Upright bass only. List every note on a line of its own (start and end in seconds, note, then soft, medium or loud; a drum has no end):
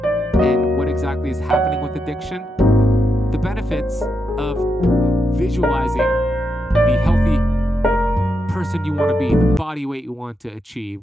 0.00 0.28 A1 medium
0.34 2.18 D#2 medium
2.24 muted upright bass stroke soft
2.59 4.78 G#1 medium
4.83 6.67 A#1 medium
6.70 7.03 A1 medium
7.06 8.14 F1 medium
8.17 9.26 F#2 medium
9.30 9.57 B1 medium